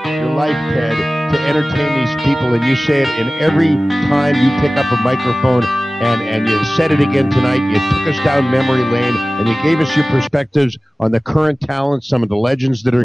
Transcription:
Already playing: D4 G4 B4
0.04 D#3
0.48 A#3
0.91 D#4
1.33 A#4
1.75 D#4
2.19 A#4
2.62 D#4
3.04 A#4
3.47 G2
3.90 B3
4.34 D4
4.76 G4
5.19 D4
5.62 G4
6.05 D4
6.47 G4
6.89 G2
7.32 D4
7.75 G4
8.17 C4
8.60 D4
9.02 G4
9.46 C4
9.89 D4

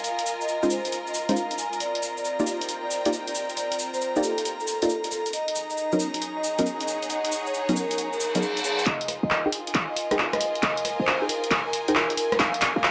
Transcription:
Already playing: F4 A#4 D#5 G#5 A#5
0.04 F5, closed hi-hat, shaker
0.19 closed hi-hat, shaker
0.26 shaker
0.41 D#5, shaker
0.48 shaker
0.63 G#3 C#4 D#4 F4 C5, shaker
0.70 C5, shaker
0.85 closed hi-hat, shaker
0.92 closed hi-hat, shaker
1.07 D#5, shaker
1.14 shaker
1.29 G#3 C#4 D#4 F4 C5 F5, closed hi-hat, shaker
1.36 shaker
1.51 closed hi-hat, shaker
1.58 G#5, shaker
1.73 closed hi-hat, shaker
1.80 C4 D5, closed hi-hat, shaker
1.95 closed hi-hat
2.03 shaker
2.17 D5, shaker
2.25 shaker
2.31 G5
2.39 A#3 D#4 F4 G4 D5, shaker
2.47 shaker
2.61 closed hi-hat, shaker
2.69 closed hi-hat, shaker
2.84 D5
2.91 shaker
3.05 A#3 D#4 F4 G4 D5, closed hi-hat, shaker
3.13 shaker
3.28 D5, closed hi-hat, shaker
3.35 shaker
3.50 closed hi-hat, shaker
3.57 D5, closed hi-hat, shaker
3.72 closed hi-hat, shaker
3.79 shaker
3.94 C5, shaker
4.01 shaker
4.16 A#3 D#4 F4 G4 D5, shaker
4.23 A4, shaker
4.38 closed hi-hat, shaker
4.45 closed hi-hat, shaker
4.60 A4, shaker
4.67 shaker
4.82 A#3 D#4 F4 G4 A4 D5, closed hi-hat, shaker
4.89 shaker
5.04 closed hi-hat, shaker
5.11 A4, shaker
5.26 closed hi-hat, shaker
5.33 D#4 D#5, closed hi-hat, shaker
5.48 closed hi-hat
5.55 G#4, shaker
5.70 D#5, shaker
5.77 shaker
5.92 F#3 B3 C#4 D#4 A#4, shaker
6.00 shaker
6.04 C#5
6.14 closed hi-hat, shaker
6.22 closed hi-hat, shaker
6.37 D#5
6.44 shaker
6.49 F#5
6.59 F#3 B3 C#4 D#4 A#4, closed hi-hat, shaker
6.66 shaker
6.81 D#5, closed hi-hat, shaker
6.88 shaker
7.03 closed hi-hat, shaker
7.10 D#5, closed hi-hat, shaker
7.25 closed hi-hat, shaker
7.32 shaker
7.47 C#5, shaker
7.54 shaker
7.69 F#3 B3 C#4 D#4 A#4, closed hi-hat, shaker
7.76 A#4, shaker
7.91 closed hi-hat, shaker
7.98 closed hi-hat, reverse cymbal, shaker
8.13 A#4, shaker
8.20 shaker
8.35 F#3 B3 C#4 D#4 G#4 A#4, closed hi-hat, shaker
8.42 shaker
8.57 closed hi-hat, shaker
8.64 G#4, shaker
8.79 closed hi-hat, shaker
8.86 F1 F4 D#5 G#5, clap, closed hi-hat
9.01 D#5, closed hi-hat
9.08 cross-stick, open hi-hat
9.23 F1 A#4 D#5
9.30 clap
9.46 D#4 G#4 A#4 C5 G5
9.52 open hi-hat
9.66 G#5, closed hi-hat
9.74 G#1, clap, closed hi-hat
9.89 D#5
9.96 open hi-hat
10.11 D#4 G#4 A#4 C5 G5, cross-stick, closed hi-hat
10.19 clap
10.33 D#5, cross-stick, closed hi-hat
10.41 open hi-hat
10.55 closed hi-hat
10.63 F1 D#5, clap, closed hi-hat
10.77 closed hi-hat
10.85 cross-stick, open hi-hat
11.00 F1 C5
11.07 clap
11.22 D#4 G#4 A#4 C5 G5
11.29 A#4, open hi-hat
11.44 closed hi-hat
11.51 F1, clap, closed hi-hat
11.66 A#4
11.73 open hi-hat
11.88 D#4 G#4 A#4 C5 G5, closed hi-hat
11.95 clap
12.10 closed hi-hat
12.17 A#4, open hi-hat
12.32 cross-stick, closed hi-hat
12.39 A#1 F5, clap, closed hi-hat
12.54 closed hi-hat
12.62 clap, open hi-hat
12.76 A#1 F5
12.84 clap

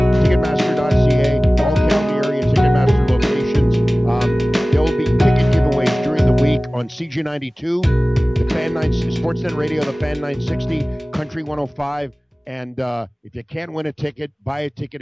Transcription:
Already playing: B1 F#3 B3 F#4 G#4 D#5
0.13 snare
0.25 kick, closed hi-hat
0.45 closed hi-hat
0.59 snare, closed hi-hat
0.77 muted upright bass stroke, closed hi-hat
0.89 B1 B3 F#4 G#4 D#5, kick, closed hi-hat
1.10 closed hi-hat
1.24 closed hi-hat
1.44 kick
1.57 D#4 D#5, closed hi-hat
1.75 B3 F#4 G#4 D#5, kick, closed hi-hat
1.90 G#3 G#4, snare, closed hi-hat
2.09 closed hi-hat
2.23 closed hi-hat
2.42 A#1, closed hi-hat
2.56 B1 F#3 B3 F#4 G#4 A#4, kick, closed hi-hat
2.87 G#3 G#4, kick, closed hi-hat
3.08 kick, closed hi-hat
3.20 B3 F#4 G#4 A#4, snare, closed hi-hat
3.40 muted upright bass stroke, closed hi-hat
3.55 A#1, kick, closed hi-hat
3.74 closed hi-hat
3.88 closed hi-hat
4.20 B3 F#4 G#4 A#4, closed hi-hat
4.40 closed hi-hat
4.53 B3 F#4 G#4 A#4, snare, closed hi-hat
4.72 kick, closed hi-hat
4.85 B3 F#4 G#4 A#4, closed hi-hat
5.06 A#1, closed hi-hat
5.19 B1 F#3 B3 F#4 G#4 D#5, kick, closed hi-hat
5.39 snare, closed hi-hat
5.53 kick, closed hi-hat
5.72 closed hi-hat
5.86 snare, closed hi-hat
6.04 muted upright bass stroke, closed hi-hat
6.16 B1 B3 F#4 G#4 D#5, kick, closed hi-hat
6.38 closed hi-hat
7.84 B1 B3 F#4 G#4 A#4, kick, closed hi-hat
8.16 kick, closed hi-hat
8.36 kick, closed hi-hat
8.47 B3 F#4 G#4 A#4, snare, closed hi-hat
8.68 muted upright bass stroke, closed hi-hat
8.82 A#1, kick, closed hi-hat
9.02 closed hi-hat
9.16 closed hi-hat
9.48 B3 F#4 G#4 A#4, closed hi-hat
9.67 closed hi-hat
9.81 B3 F#4 G#4 A#4, snare, closed hi-hat
10.00 kick, closed hi-hat
10.12 B3 F#4 G#4 A#4, closed hi-hat
10.34 A#1, closed hi-hat
10.47 B1 B3 F#4 G#4 D#5, kick, closed hi-hat
10.68 snare
10.80 kick, closed hi-hat
11.00 closed hi-hat
11.14 snare, closed hi-hat
11.32 muted upright bass stroke, closed hi-hat
11.44 B1 B3 F#4 G#4 D#5, kick, closed hi-hat
11.65 closed hi-hat
11.80 closed hi-hat
11.99 kick
12.13 closed hi-hat
12.30 B3 F#4 G#4 D#5, kick, closed hi-hat
12.45 snare, closed hi-hat
12.64 closed hi-hat
12.78 closed hi-hat
12.97 A#1, closed hi-hat

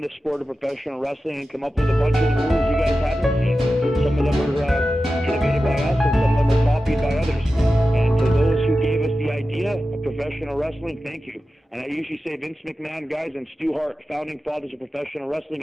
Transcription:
0.32 closed hi-hat
0.68 closed hi-hat
1.04 closed hi-hat
1.41 closed hi-hat
1.77 A1 C#3 E3 A3 C#4 A4, brush sweep, kick
2.13 C#3 E3 A3 C#4 A4 F#5, snare, hi-hat pedal
2.36 A3 C#4 E4 A4, snare
2.50 E1 C#3 E3 A3 C#4 A4 E5, brush sweep, kick
2.74 E5
2.86 C#3 E3 A3 C#4 A4, snare, hi-hat pedal
3.09 snare
3.22 B1 B2 F#3 A3 D4 F#4 C#5, brush sweep, kick
3.46 B4
3.58 B1 B2 F#3 A3 D4 F#4, snare, hi-hat pedal
3.82 B3 D4 F#4 A4
3.95 C#2 B2 F#3 A3 D4 F#4, brush sweep, kick
4.18 B3 D4 F#4 G#4
4.31 D2 B2 F#3 A3 D4 F#4, snare, hi-hat pedal
4.55 snare
4.68 E2 E3 G#3 B3 E4 G#4 B4, brush sweep, kick
5.04 E3 G#3 B3 E4 G#4 F#5, snare, hi-hat pedal
5.27 G#3 B3 E4 G#4, snare
5.41 C#2 E3 G#3 B3 E4 G#4 E5, brush sweep, kick
5.63 G#3 B3 E4 G#4
5.76 B1 E3 G#3 B3 E4 G#4, snare, hi-hat pedal
6.00 G#5
6.13 A1 C#3 E3 A3 C#4 E4 A4 A5, brush sweep, kick
6.49 C#3 E3 A3 C#4 A4, snare, hi-hat pedal
6.85 E1 C#3 E3 A3 C#4 A4, high tom
6.98 high tom
7.10 high tom
7.22 C#3 E3 A3 C#4 A4, snare, hi-hat pedal
7.45 kick, crash
7.53 A2 A3
7.57 A1 A2 C#3 E3 A3 C#4 A4, kick, crash
7.62 E4 E5
7.95 G#5
8.02 A5
8.11 C#6
8.18 E6, mid tom
8.25 floor tom
8.29 F#6, kick
8.41 G#6
8.52 A6
8.64 C#7
8.78 E7

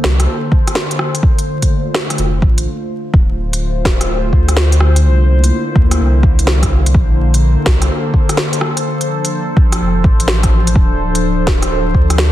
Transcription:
Already playing: D3 A#3 A4 C5
0.04 C2, snare
0.20 cross-stick, closed hi-hat
0.52 kick
0.67 cross-stick, closed hi-hat
0.75 snare
0.91 closed hi-hat
0.99 cross-stick
1.15 closed hi-hat
1.23 D3 A3 F4, kick
1.39 closed hi-hat
1.62 kick, closed hi-hat
1.95 cross-stick, snare
2.10 cross-stick, closed hi-hat
2.18 F1, closed hi-hat
2.42 A1, kick
2.58 closed hi-hat
3.13 D1 D3 A3 F4 C5, kick
3.53 closed hi-hat
3.85 kick, snare
4.01 cross-stick, closed hi-hat
4.33 D2, kick
4.48 cross-stick, closed hi-hat
4.57 snare
4.72 closed hi-hat
4.81 cross-stick
4.96 closed hi-hat
5.04 C2 A#3 E4
5.44 closed hi-hat
5.76 D2, kick
5.91 cross-stick, closed hi-hat
6.00 C2
6.23 kick
6.39 C2, closed hi-hat
6.47 snare
6.63 kick, cross-stick, closed hi-hat
6.86 closed hi-hat
6.95 A#1 A#3 A4 C5, kick
7.34 closed hi-hat
7.66 C2, kick, snare
7.82 cross-stick, closed hi-hat
8.14 kick
8.29 cross-stick, closed hi-hat
8.37 snare
8.53 closed hi-hat
8.61 cross-stick
8.77 closed hi-hat
8.85 F3 D4
9.01 closed hi-hat
9.25 closed hi-hat
9.57 kick
9.72 cross-stick, closed hi-hat
9.81 F1
10.04 A1, kick
10.20 closed hi-hat
10.28 snare
10.43 kick, cross-stick, closed hi-hat
10.67 closed hi-hat
10.76 D1, kick
11.15 closed hi-hat
11.47 kick, snare
11.62 cross-stick, closed hi-hat
11.95 D2, kick
12.10 cross-stick, closed hi-hat
12.18 snare

